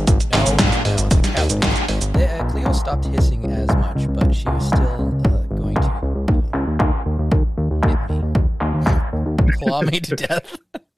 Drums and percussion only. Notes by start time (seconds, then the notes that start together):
0.07 kick, closed hi-hat, cabasa
0.20 closed hi-hat, cabasa
0.33 snare, clap, open hi-hat
0.46 closed hi-hat, cabasa
0.59 kick, snare, clap, closed hi-hat, cabasa
0.72 closed hi-hat, cabasa
0.85 open hi-hat
0.98 closed hi-hat, cabasa
1.11 kick, closed hi-hat, cabasa
1.24 snare, closed hi-hat, cabasa
1.37 open hi-hat
1.50 closed hi-hat, cabasa
1.63 kick, snare, clap, closed hi-hat, cabasa
1.76 closed hi-hat, cabasa
1.88 open hi-hat
2.01 closed hi-hat, cabasa
2.14 kick, crash
2.40 clap
2.66 kick, clap
3.18 kick
3.69 kick, clap
4.21 kick
4.47 clap
4.73 kick, clap
5.25 kick
5.76 kick, clap
6.28 kick
6.54 clap
6.80 kick, clap
7.32 kick
7.83 kick, clap
8.35 kick
8.61 clap
8.87 kick, clap
9.38 kick